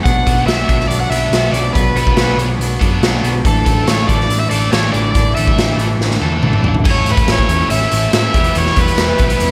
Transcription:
0.04 B1 B2 F#3 B3 F#5, kick, closed hi-hat
0.08 D4
0.26 B1 F#3 B3 D4 F#4, kick, closed hi-hat
0.46 B1 B2 F#3 B3 F#4 E5, snare, closed hi-hat
0.51 D4
0.68 B1 B2 F#3 B3 D4, kick, closed hi-hat
0.80 snare
0.88 B1 B2 F#3 B3 D5, closed hi-hat
0.92 D4
1.00 F#5
1.10 B1 F#3 B3 D4 F#4 E5, closed hi-hat
1.30 B1 B2 F#3 F#4, snare, closed hi-hat
1.35 B3 D4
1.52 B1 F#3 B3 D4 D5, closed hi-hat
1.56 B2
1.73 B1 B2 F#3 B4, kick, closed hi-hat
1.77 B3 D4
1.94 B1 B3 D4 F#4 B4, closed hi-hat
1.98 F#3
2.07 kick
2.15 B1 B2 F#3 B3 F#4, snare, closed hi-hat
2.20 D4
2.37 B1 F#3 B3 D4, closed hi-hat
2.41 B2
2.59 B1 B2 F#3 B3, closed hi-hat
2.64 D4
2.80 F#2 B3 D4 F#4, kick, closed hi-hat
2.84 F#3
3.02 B1 B2 F#3 B3 F#4, snare, closed hi-hat
3.06 D4
3.23 B1 B2 F#3 B3 D4, closed hi-hat
3.45 A1 A2 D3 E3 A3 D4 A4, kick, closed hi-hat
3.65 A1 E3 A3 D4 A4, kick, closed hi-hat
3.86 A1 D3 E3 A3 D4 A4 C#5, snare, closed hi-hat
4.07 A1 A2 D3 E3 A3 D4 D5, kick, closed hi-hat
4.20 snare
4.29 A1 D3 E3 A3, closed hi-hat
4.33 D4
4.40 E5
4.50 A1 E3 A3 D4 A4 D5, closed hi-hat
4.71 A1 D3 E3 A3 D4 A4 C#5, snare, closed hi-hat
4.91 A1 A2 D3 E3 A3 D4 D5, closed hi-hat
5.12 A1 A2 D3 E3 A3 D5, kick, closed hi-hat
5.17 D4
5.35 A1 E3 A3 D4 A4 E5, closed hi-hat
5.47 kick
5.56 A1 D3 E3 A3 D4 A4, snare, closed hi-hat
5.78 A1 D3 E3 A3 D4, closed hi-hat
5.82 A2
5.99 A1 D3 E3, snare
6.03 A3 D4
6.11 snare
6.21 E2 E3 A3 D4 A4, high tom
6.32 high tom
6.43 A1 D3 E3 A3 D4 A4, mid tom
6.53 mid tom
6.62 A1 A3 D4, floor tom
6.66 A2 D3 E3
6.74 floor tom
6.83 A1 A2 C#4 E4 C#5 E5 A5 E6, kick, crash
6.88 A4 C#5
7.05 A1 A3, closed hi-hat
7.11 B4
7.17 kick, closed hi-hat
7.27 A1 E4, snare, closed hi-hat
7.32 C#5
7.38 kick
7.49 E2 C#4, closed hi-hat
7.70 A1 E3 E5, closed hi-hat
7.91 A1 A3, closed hi-hat
8.13 A2 C#4 E5, snare, closed hi-hat
8.33 E1 E3 G3 B3 E4 G4 G5, kick, closed hi-hat
8.38 B4
8.44 closed hi-hat
8.55 E1 E3 C#5, closed hi-hat
8.66 snare
8.76 E1 G3 B4, kick, closed hi-hat
8.88 closed hi-hat
8.97 E1 E4, snare, closed hi-hat
9.18 B1 B3, kick, closed hi-hat
9.30 closed hi-hat
9.40 E1 E3, closed hi-hat

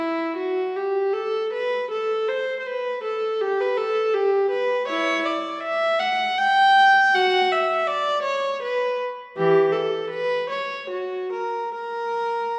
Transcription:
Already playing: E4
0.37 F#4
0.76 G4
1.14 A4
1.53 B4
1.91 A4
2.29 C5
2.59 C5
2.66 B4
3.03 A4
3.41 G4
3.61 B4
3.77 A4
4.14 G4
4.50 B4
4.88 E4 C#5
5.25 D5
5.63 E5
6.00 F#5
6.38 G5
7.14 F#4 F#5
7.52 E5
7.87 D5
8.22 C#5
8.63 B4
9.37 E3 G4
9.72 A4
10.10 B4
10.50 C#5
10.90 F#4
11.32 A#4
11.74 A#4

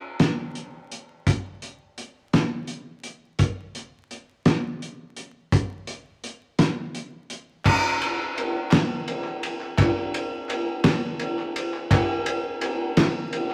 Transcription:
0.20 snare, closed hi-hat
0.55 closed hi-hat
0.91 closed hi-hat
1.27 kick, closed hi-hat
1.62 closed hi-hat
1.98 closed hi-hat
2.33 snare, closed hi-hat
2.67 closed hi-hat
3.03 closed hi-hat
3.39 kick, closed hi-hat
3.75 closed hi-hat
4.11 closed hi-hat
4.45 snare, closed hi-hat
4.82 closed hi-hat
5.17 closed hi-hat
5.52 kick, closed hi-hat
5.87 closed hi-hat
6.24 closed hi-hat
6.59 snare, closed hi-hat
6.95 closed hi-hat
7.30 closed hi-hat
7.65 kick, clap, crash
8.02 ride
8.36 clap, ride
8.71 snare, clap, ride
9.08 ride
9.24 clap
9.43 ride
9.61 clap
9.78 kick, clap, ride
10.14 ride
10.49 clap, ride
10.84 snare, clap, ride
11.19 ride
11.39 clap
11.56 ride
11.74 clap
11.91 kick, clap, ride
12.26 ride
12.61 clap, ride
12.97 snare, clap, ride
13.33 ride

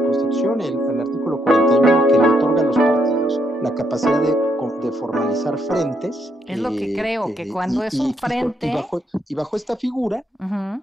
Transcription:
Already playing: B3 C#4 E4 G#4 C#5
1.47 B3 C#4 E4 G#4 C#5
1.83 B3 C#4 E4 G#4 C#5
2.20 B3 D4 E4 A4 C#5
2.76 B3 D4 E4 A4
2.80 D5
4.03 B3 D4 E4 A4 C#5
5.13 B3 D4 E4 G#4 D5
5.69 B3 D4 E4 G4 E5
5.79 G#4
6.96 B3 D4 E4 G#4 D5

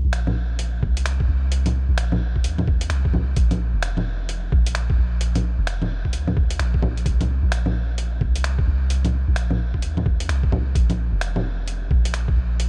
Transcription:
0.04 A#1
0.13 finger snap, closed hi-hat
0.27 low bongo
0.59 closed hi-hat
0.82 C2, kick
0.97 closed hi-hat
1.06 finger snap, closed hi-hat
1.20 kick
1.28 C2
1.52 closed hi-hat
1.66 closed hi-hat, low bongo
1.88 A#1
1.98 finger snap, closed hi-hat
2.12 low bongo
2.36 kick
2.43 D#2, closed hi-hat
2.58 low bongo
2.68 kick
2.81 closed hi-hat
2.89 C2, finger snap, closed hi-hat
3.05 kick
3.12 C2, low bongo
3.36 A#1, kick, closed hi-hat
3.51 closed hi-hat, low bongo
3.73 F1
3.83 finger snap, closed hi-hat
3.97 low bongo
4.29 closed hi-hat
4.52 A#1, kick
4.66 closed hi-hat
4.75 finger snap, closed hi-hat
4.90 kick
4.98 A#1
5.21 closed hi-hat
5.35 closed hi-hat, low bongo
5.58 F1
5.67 finger snap, closed hi-hat
5.82 low bongo
6.05 kick
6.13 D2, closed hi-hat
6.27 low bongo
6.37 kick
6.50 closed hi-hat
6.59 A#1, finger snap, closed hi-hat
6.74 kick
6.82 A#1, low bongo
6.97 closed hi-hat
7.06 C2, kick, closed hi-hat
7.21 closed hi-hat, low bongo
7.43 A#1
7.52 finger snap, closed hi-hat
7.66 low bongo
7.98 closed hi-hat
8.21 C2, kick
8.36 closed hi-hat
8.44 finger snap, closed hi-hat
8.59 kick
8.67 C2
8.90 closed hi-hat
9.05 closed hi-hat, low bongo
9.28 A#1
9.36 finger snap, closed hi-hat
9.50 low bongo
9.74 kick
9.82 D#2, closed hi-hat
9.97 low bongo
10.06 kick
10.20 closed hi-hat
10.29 C2, finger snap, closed hi-hat
10.43 kick
10.52 C2, low bongo
10.75 A#1, kick, closed hi-hat
10.90 closed hi-hat, low bongo
11.12 F1
11.21 finger snap, closed hi-hat
11.36 low bongo
11.68 closed hi-hat
11.91 A#1, kick
12.05 closed hi-hat
12.14 finger snap, closed hi-hat
12.28 kick
12.36 A#1
12.60 closed hi-hat

